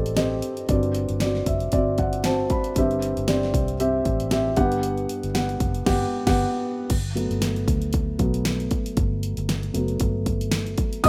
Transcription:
Already playing: fingered electric bass A1, felt piano G2 C4 G4 A4 D5 D#5
0.06 closed hi-hat
0.17 felt piano C4 G4 D#5, snare, closed hi-hat
0.42 closed hi-hat
0.57 closed hi-hat
0.69 fingered electric bass G1, felt piano G2 C4 F#4 D5, kick, closed hi-hat
0.83 closed hi-hat
0.95 closed hi-hat
1.09 fingered electric bass G1, closed hi-hat
1.20 felt piano C4 F#4 D5, snare, closed hi-hat
1.35 snare
1.46 fingered electric bass F#1, felt piano E5, kick, closed hi-hat
1.60 closed hi-hat
1.72 fingered electric bass G1, felt piano C4 F#4 D5 E5, kick, closed hi-hat
1.98 felt piano F#5, kick, closed hi-hat
2.13 closed hi-hat
2.24 felt piano C4 F#4 C5 A5, snare, closed hi-hat
2.50 felt piano B5, kick, closed hi-hat
2.64 closed hi-hat
2.76 fingered electric bass G1, felt piano G2 C4 G4 E5, kick, closed hi-hat
2.91 closed hi-hat
3.02 closed hi-hat
3.17 fingered electric bass G1, closed hi-hat
3.28 felt piano C4 G4 D5, snare, closed hi-hat
3.43 snare
3.54 fingered electric bass C2, kick, closed hi-hat
3.68 closed hi-hat
3.80 felt piano C4 G4 E5, closed hi-hat
4.05 fingered electric bass A1, kick, closed hi-hat
4.20 closed hi-hat
4.31 felt piano C4 G4 E5, snare, closed hi-hat
4.56 fingered electric bass G1, felt piano G2 B3 G4 F#5, kick, closed hi-hat
4.72 closed hi-hat
4.83 closed hi-hat
4.98 closed hi-hat
5.09 closed hi-hat
5.23 fingered electric bass G1, closed hi-hat
5.34 felt piano B3 G4 F#5, snare, closed hi-hat
5.49 closed hi-hat
5.60 fingered electric bass F#1, kick, closed hi-hat
5.75 closed hi-hat
5.86 fingered electric bass G1, felt piano B3 G4 F#5, kick, snare, crash
6.27 fingered electric bass G1, felt piano B3 G4 F#5, kick, snare, crash
6.90 fingered electric bass G1, kick, closed hi-hat, crash
7.15 felt piano F#3 A3 B3, closed hi-hat
7.31 fingered electric bass G1, closed hi-hat
7.42 snare, closed hi-hat
7.56 closed hi-hat
7.68 fingered electric bass D2, kick, closed hi-hat
7.82 closed hi-hat
7.93 kick, closed hi-hat
8.19 fingered electric bass B1, felt piano F#3 A3 B3, kick, closed hi-hat
8.34 closed hi-hat
8.45 snare, closed hi-hat
8.60 closed hi-hat
8.71 kick, closed hi-hat
8.86 closed hi-hat
8.97 fingered electric bass G1, kick, closed hi-hat
9.23 closed hi-hat
9.37 fingered electric bass G1, closed hi-hat
9.49 snare, closed hi-hat
9.63 closed hi-hat
9.74 fingered electric bass F#1, felt piano F#3 A3 B3, closed hi-hat
9.88 closed hi-hat
10.00 fingered electric bass G1, kick, closed hi-hat
10.26 kick, closed hi-hat
10.41 closed hi-hat
10.52 snare, closed hi-hat
10.67 closed hi-hat
10.78 kick, closed hi-hat
10.93 closed hi-hat
11.04 fingered electric bass G1, felt piano D#3 G3 D#6, kick, crash, ride

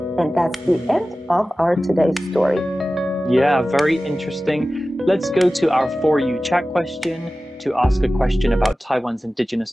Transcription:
Already playing: tine electric piano B3 F#4 A#4 B4 C#5 D#5
0.54 finger snap
1.76 tine electric piano F#3 C#4 F4
2.17 finger snap
2.57 tine electric piano C#5
2.80 tine electric piano D#5
2.97 tine electric piano C#5
3.37 tine electric piano A#4
3.79 finger snap
4.60 tine electric piano A#3 C#4 D#4
4.99 tine electric piano B4
5.23 tine electric piano C#5
5.41 finger snap
5.81 tine electric piano D#5
6.22 tine electric piano B4
7.03 finger snap
7.84 808-style bass D#1, tine electric piano F#3 C#4 F4 F#4, kick
8.47 tine electric piano A#4
8.64 tine electric piano C#5, finger snap

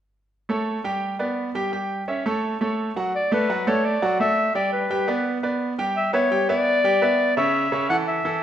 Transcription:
0.49 grand piano A3 A4 C#5
0.84 grand piano G3 G4 G5
1.19 grand piano B3 B4 D5
1.55 grand piano G3 G4 G5
1.72 grand piano G3 G4 G5
2.08 grand piano C#4 C#5 E5
2.26 grand piano A3 A4 C#5
2.61 grand piano A3 A4 C#5
2.96 grand piano F#3 F#4 F#5
3.15 clarinet D5
3.32 grand piano A3 A4 D5, clarinet B4
3.49 grand piano F#3 F#4 F#5
3.67 grand piano A3 A4 D5, clarinet C#5
3.85 clarinet D5
4.02 grand piano F#3 F#4 F#5
4.20 grand piano A3 A4 D5, clarinet E5
4.55 grand piano G3 G4 G5, clarinet D5
4.73 clarinet B4
4.90 grand piano G3 G4 G5
5.08 grand piano B3 B4 D5
5.43 grand piano B3 B4 D5
5.78 grand piano G3 G4 G5
5.97 clarinet E5
6.13 grand piano B3 B4 E5, clarinet C#5
6.31 grand piano G3 G4 G5
6.49 grand piano B3 B4 E5, clarinet D5
6.84 grand piano G3 G4 G5
7.02 grand piano B3 B4 E5
7.37 grand piano C#3 C#4 C#5, clarinet E5
7.72 grand piano C#3 C#4 C#5
7.90 grand piano E3 E4 A4, clarinet F#5
8.08 clarinet E5
8.25 grand piano E3 E4 A4

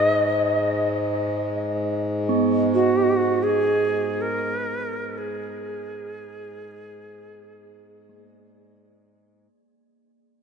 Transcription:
Already playing: harmonium G#2, native american-style wooden flute D#5
2.29 singing bowl B3
2.75 native american-style wooden flute F#4
3.43 native american-style wooden flute G#4
4.21 native american-style wooden flute A#4
5.18 native american-style wooden flute G#4
8.09 singing bowl A#3

